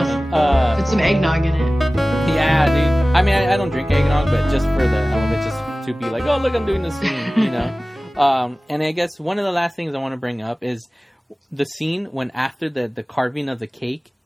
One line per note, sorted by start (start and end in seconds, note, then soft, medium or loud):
0.00 0.47 D#2 medium
0.00 0.28 C#3 medium
0.00 0.17 C#4 medium
0.00 0.28 C#4 medium
0.00 0.28 C#5 medium
0.35 0.49 F#3 medium
0.35 0.54 C#4 medium
0.35 0.50 F#4 medium
0.35 0.50 A4 medium
0.52 1.02 D2 medium
0.52 0.81 D3 medium
0.52 1.23 C4 medium
0.52 0.81 D4 medium
0.52 0.82 D5 medium
0.87 1.02 F#3 medium
0.87 1.02 F#4 medium
0.87 1.02 A4 medium
1.05 1.88 C#2 medium
1.05 1.20 D3 medium
1.05 1.20 D4 medium
1.05 1.20 D5 medium
1.22 1.52 E3 medium
1.22 1.52 E4 medium
1.22 1.52 G#4 medium
1.59 1.88 B2 medium
1.59 1.88 B3 medium
1.59 1.88 B4 medium
1.80 1.88 D#4 medium
1.94 2.44 G#1 medium
1.94 2.09 E3 medium
1.94 2.63 C#4 loud
1.94 2.09 E4 medium
1.94 2.09 G#4 medium
2.12 2.26 B2 medium
2.12 2.26 B3 medium
2.12 2.27 B4 medium
2.29 2.59 E3 medium
2.29 2.59 E4 medium
2.29 2.59 G#4 medium
2.46 3.30 C#2 loud
2.65 2.80 B2 medium
2.65 2.80 B3 medium
2.65 3.04 E4 loud
2.65 2.80 B4 medium
2.83 3.12 B2 medium
2.83 3.12 B3 medium
2.83 3.12 B4 medium
3.02 3.73 B3 medium
3.18 3.33 E3 medium
3.18 3.33 E4 medium
3.18 3.33 G#4 medium
3.35 3.85 G#1 medium
3.35 3.65 B2 medium
3.35 3.65 B3 medium
3.35 3.65 B4 medium
3.71 3.86 E3 medium
3.71 3.86 E4 medium
3.71 3.87 G#4 medium
3.89 4.21 F#1 medium
3.89 4.04 B2 medium
3.89 4.04 B3 medium
3.89 4.24 C#4 medium
3.89 4.05 B4 medium
4.08 4.22 C#3 medium
4.08 4.22 C#4 medium
4.08 4.22 E4 medium
4.25 4.74 F#1 medium
4.25 4.63 D#4 medium
4.43 4.72 C#3 medium
4.43 4.73 C#4 medium
4.43 4.73 E4 medium
4.61 4.78 E4 medium
4.78 5.28 C#2 loud
4.78 5.07 C#3 medium
4.78 5.07 C#4 medium
4.78 5.07 E4 medium
4.78 5.16 F#4 medium
5.14 5.28 A2 medium
5.14 5.29 A3 medium
5.14 5.52 E4 loud
5.14 5.29 A4 medium
5.31 5.62 G#1 medium
5.31 5.61 C#3 medium
5.31 5.61 C#4 medium
5.31 5.61 E4 medium
5.51 5.85 C4 medium
5.68 5.96 C3 medium
5.68 5.96 C4 medium
5.68 5.97 C5 medium
6.02 6.17 D#3 medium
6.02 6.10 C4 medium
6.02 6.17 D#4 medium
6.02 6.17 F#4 medium
6.19 6.69 D#2 medium
6.19 6.49 C3 medium
6.19 6.74 C4 medium
6.19 6.49 C4 medium
6.19 6.49 C5 medium
6.55 6.84 D#3 medium
6.55 6.84 D#4 medium
6.55 6.84 F#4 medium
6.72 7.04 D#2 medium
6.72 7.09 C#4 medium
6.90 7.19 C#3 medium
6.90 7.19 C#4 medium
6.90 7.19 C#5 medium
7.08 7.45 D#4 loud
7.26 7.55 F#3 medium
7.26 7.55 F#4 medium
7.26 7.55 A4 medium
7.43 7.80 E4 loud
7.60 8.10 A2 medium
7.60 7.90 F#3 medium
7.60 7.90 F#4 medium
7.60 7.90 A4 medium
7.78 7.98 F#4 loud
7.95 8.10 C#3 medium
7.95 8.11 C#4 medium
7.95 8.14 G#4 loud
7.95 8.11 C#5 medium
8.14 8.45 G#2 medium
8.14 8.43 F#3 medium
8.14 8.43 F#4 medium
8.14 8.47 F#4 loud
8.14 8.44 A4 medium
8.49 8.79 C3 medium
8.49 8.79 C4 medium
8.49 9.52 G#4 loud
8.49 8.79 C5 medium
8.85 9.00 D#3 medium
8.85 9.00 D#4 medium
8.85 9.00 F#4 medium
9.02 9.52 D#2 medium
9.02 9.32 C3 medium
9.02 9.32 C4 medium
9.02 9.32 C5 medium
9.38 9.67 D#3 medium
9.38 9.67 D#4 medium
9.38 9.67 F#4 medium
9.55 9.87 G#1 medium
9.73 9.88 C3 medium
9.73 9.88 C4 medium
9.73 9.88 C5 medium